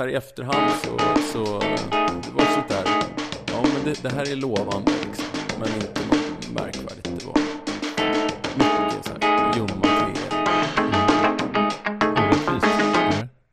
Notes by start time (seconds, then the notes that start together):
0.52 F1 A3 D#4 G#4, kick, closed hi-hat
0.68 snare, closed hi-hat
0.83 muted clean electric guitar stroke, kick, closed hi-hat
0.99 A1 A3 D#4 G#4, kick, snare, closed hi-hat
1.15 F1, muted clean electric guitar stroke, snare
1.30 F1, muted clean electric guitar stroke, closed hi-hat
1.46 closed hi-hat
1.61 G#1 A3 D#4 A4, kick, closed hi-hat
1.77 C2, muted clean electric guitar stroke, closed hi-hat
1.92 A3 D#4 G#4, closed hi-hat
2.08 F2, muted clean electric guitar stroke, kick, closed hi-hat
2.23 muted clean electric guitar stroke, closed hi-hat
2.39 F1 A3 D#4 G#4, snare
2.70 G#1, muted clean electric guitar stroke, snare, closed hi-hat
2.86 A3 D#4 G#4, snare, closed hi-hat
3.01 F1, kick, closed hi-hat
3.17 snare
3.32 kick, closed hi-hat
3.48 G#1, kick, snare, closed hi-hat
3.64 snare
3.80 C2
3.94 closed hi-hat
4.10 A1, kick, closed hi-hat
4.25 closed hi-hat
4.41 closed hi-hat
4.56 C2, kick, closed hi-hat
4.71 kick, closed hi-hat
4.87 G#1, snare
5.03 G#1, kick
5.19 snare, closed hi-hat
5.34 G#1, snare, closed hi-hat
5.49 F1, kick, closed hi-hat
5.65 snare, closed hi-hat
5.81 kick, closed hi-hat
5.96 A1, kick, snare, closed hi-hat
6.12 F1, snare
6.28 F1
6.42 closed hi-hat
6.58 G#1, kick, closed hi-hat
6.73 C2, closed hi-hat
6.89 closed hi-hat
7.05 F2, kick, closed hi-hat
7.20 closed hi-hat
7.36 F1, snare
7.67 G#1, snare, closed hi-hat
7.82 snare, closed hi-hat
7.97 F1 A3 D#4 A4, kick, closed hi-hat
8.13 snare, closed hi-hat
8.29 kick, closed hi-hat
8.44 G#1, muted clean electric guitar stroke, kick, snare, closed hi-hat
8.60 A3 D#4 G#4, snare
8.76 C2
8.91 muted clean electric guitar stroke, closed hi-hat
9.06 A1, muted clean electric guitar stroke, kick, closed hi-hat
9.21 A3 D#4 G#4, closed hi-hat
9.38 C2, closed hi-hat
9.52 G#1, muted clean electric guitar stroke, kick, closed hi-hat
9.68 A1, muted clean electric guitar stroke, kick, closed hi-hat
9.83 C2 A3 D#4 G#4, snare
9.99 A1, kick, closed hi-hat
10.15 muted clean electric guitar stroke, snare, closed hi-hat
10.31 F1 A3 D#4 G#4, closed hi-hat
10.46 F1 F3 A3 D#4 G#4, kick, crash, muted conga, low conga
10.61 muted clean electric guitar stroke, snare, high conga
10.77 A3 C4 D#4 G#4, muted clean electric guitar stroke, kick, closed hi-hat, muted conga
10.92 A3 D#4 G#4, snare
11.07 F3 A3 D#4 G#4, snare, closed hi-hat
11.24 C2 A3 C4 D#4 G#4
11.39 C2 D#4 G#4, muted clean electric guitar stroke, kick, closed hi-hat, low conga
11.55 G#3 A3 D#4 G#4
11.69 muted clean electric guitar stroke, closed hi-hat, muted conga
11.86 G#3, muted clean electric guitar stroke
12.01 A1 A3 D#4 G#4, muted clean electric guitar stroke, kick, closed hi-hat, muted conga
12.16 A1 A3 D#4 G#4, high conga
12.32 C2 D#4 G#4, muted clean electric guitar stroke, snare, closed hi-hat, muted conga, high conga
12.47 C2 F3, muted clean electric guitar stroke
12.63 G#3 A3 D#4 G#4, snare, open hi-hat, muted conga, low conga
12.78 G#1 G#3 A3 D#4 G#4, snare
12.94 F1 F3 A3 D#4 G#4, closed hi-hat, muted conga, low conga
13.10 muted clean electric guitar stroke, snare, high conga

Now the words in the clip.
här i efterhand så, så det var sånt där. Ja, men det, det här är lovande liksom. Men inte något märkvärdigt. Det var mycket så här ljumma treor. Mm. Orättvist, eller?